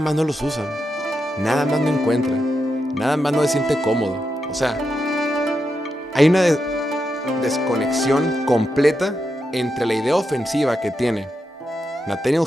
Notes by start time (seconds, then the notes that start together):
0.06 high woodblock
0.39 D3 D4 D5
0.60 A3
0.78 D4
0.97 E4
1.05 E4
1.12 D4 A4
1.48 C3 C4 C5, high woodblock
1.67 E4 E5
1.83 D4 D5
2.15 D5
2.20 C4 C5, high woodblock
2.97 high woodblock
3.31 E3 E4 E5
3.51 C4
3.69 E4
3.87 G4
4.05 C5
4.43 high woodblock
4.70 D3 E5
4.78 D4 D5
4.85 D4
4.90 A3 D4
4.98 D4
5.06 D4
5.13 D4
5.17 D4
5.26 D4
5.30 E4
5.36 D4
5.47 E4 A4
5.85 high woodblock
6.13 E4
6.17 D3 D4
6.22 D5
6.37 A3
6.55 D4
6.72 E4
6.91 D4 A4
7.24 C3 C4, high woodblock
7.28 C4 C5
7.52 D4 D5
7.75 E4 E5
7.99 G4 G5, high woodblock, low woodblock
8.08 E5
8.14 G4 G5
8.72 D3 D5
9.13 E5
9.42 A5
9.51 G5
9.85 A5
10.21 G5
10.40 E5
10.94 D5
11.60 E3
11.66 E5
12.04 G5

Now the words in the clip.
más no los usan, nada más no encuentra, nada más no se siente cómodo. O sea, hay una desconexión completa entre la idea ofensiva que tiene Nathaniel